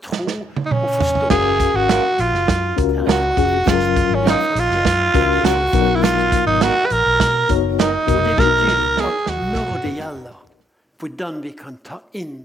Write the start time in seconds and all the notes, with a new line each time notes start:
0.12 snare
0.27 snare
0.57 high tom
0.66 D#4
0.71 C#4, mid tom
1.01 floor tom
1.15 floor tom
1.30 F#1 C#4 F#4 G#4 A#4 F5, kick, snare, crash
1.60 kick, closed hi-hat
1.74 G#1 F#4
1.89 C#4 F4 A#4, snare, closed hi-hat
2.18 A#1 F4, closed hi-hat
2.33 F#1, snare
2.48 F#2, kick, snare, closed hi-hat
2.77 C#2 C#4 F4 F#4 A#4, kick, closed hi-hat
3.07 C#2 C#4 F4 A#4, snare, closed hi-hat
3.11 F#4
3.37 F1 C#4 F4 F#4 G#4, kick, closed hi-hat
3.66 F#1 F#3 C#4 F4 G#4, kick, snare, closed hi-hat
3.73 A#4
3.96 kick, closed hi-hat
4.10 G#1
4.14 C#4
4.26 C#4 D#4 F4 A#4, snare, closed hi-hat
4.55 A#1 F4, closed hi-hat
4.70 F#1, snare
4.85 F#2, kick, snare, closed hi-hat
5.14 C#2 C#4 F4 F#4 A#4, kick, closed hi-hat
5.43 C#2 C#4 F4 F#4 A#4, snare, closed hi-hat
5.73 B1 B2 F#3 B3 D#4 A#4, kick, closed hi-hat
5.96 E4
6.03 F4, snare, closed hi-hat
6.32 kick, closed hi-hat
6.46 G#1 D#4
6.61 B3 D#4 F#4 A#4, snare, closed hi-hat
6.85 B4
6.90 A#1 A#4, closed hi-hat
7.06 B1
7.20 B2, kick, snare, closed hi-hat
7.49 F#1 B3 D#4 F#4 C#5, kick, closed hi-hat
7.79 B3 D#4 A#4, snare, closed hi-hat
8.06 F1 B2 B3 D#4 F#4 A#4, kick, closed hi-hat
8.37 B1 B3 D4 F#4 A#4, kick, snare
8.44 D#4
8.68 snare
8.82 C#2
8.97 B3 D#4 G#4 A#4, snare
9.26 D#2 F#4, snare
9.41 B1
9.55 B2, kick, snare
9.70 mid tom
9.83 F#1 B3 D#4 F#4 B4, mid tom
10.00 snare
10.13 F#1 B3 D#4 A#4 A#5, floor tom
10.31 snare
10.42 A#1 B3 D#4 F#4 A#4 F#5, floor tom
10.60 snare